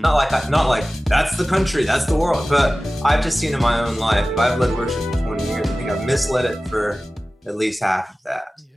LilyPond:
<<
  \new Staff \with { instrumentName = "Analog polysynth" } { \time 4/4 \key d \mixolydian \tempo 4 = 118 r1 | r1 | a'8 b'8 a'8 b'8 e''2~ | e''2. r4 | }
  \new Staff \with { instrumentName = "Grand piano" } { \time 4/4 \key d \mixolydian r1 | <a d' fis' d''>4. <a d' fis' d''>2~ <a d' fis' d''>8 | <b e' g' d''>4. <b e' g' d''>2~ <b e' g' d''>8 | <b e' g' d''>4. <b e' g' d''>2~ <b e' g' d''>8 | }
  \new Staff \with { instrumentName = "Analog synth pad" } { \time 4/4 \key d \mixolydian r1 | r1 | <e b d' g'>1~ | <e b d' g'>1 | }
  \new Staff \with { instrumentName = "Fingered electric bass" } { \clef bass \time 4/4 \key d \mixolydian d,16 r16 d,16 d,16 a,,16 r16 a,,16 d,16 d,16 r16 a,,16 d,16 c,16 r16 d,16 d,16 | d,16 r16 d,16 d,16 a,,16 r16 a,,16 d,16 d,16 r16 a,,16 d,16 c,16 r16 d,16 d,16 | e,16 r16 e,16 e,16 e,,16 r16 e,,16 e,16 e,16 r16 e,,16 e,16 d,16 r16 e,16 e,16 | e,16 r16 e,16 e,16 e,,16 r16 e,,16 e,16 e,16 r16 e,16 r16 e,16 r16 e,,16 d,16 | }
  \new DrumStaff \with { instrumentName = "Drums" } \drummode { \time 4/4 <hh bd>16 hh16 hho16 hh16 <hh bd sn>8 hho16 hh16 <hh bd>8 hho16 hh16 <hh bd sn>8 hho16 hh16 | <hh bd>16 hh16 hho16 hh16 <hh bd sn>8 hho16 hh16 <hh bd>8 hho16 hh16 <hh bd sn>8 hho16 hh16 | <hh bd>16 hh16 hho16 hh16 <hh bd sn>8 hho16 hh16 <hh bd>8 hho16 hh16 <hh bd sn>8 hho16 hh16 | <hh bd>16 hh16 hho16 hh16 <hh bd sn>8 hho16 hh16 <hh bd>8 hho16 hh16 <hh bd sn>16 hh16 hho16 hh16 | }
>>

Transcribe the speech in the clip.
not like not like that's the country, that's the world. But I've just seen in my own life, if I've led worship for 20 years, I think I've misled it for at least half of that.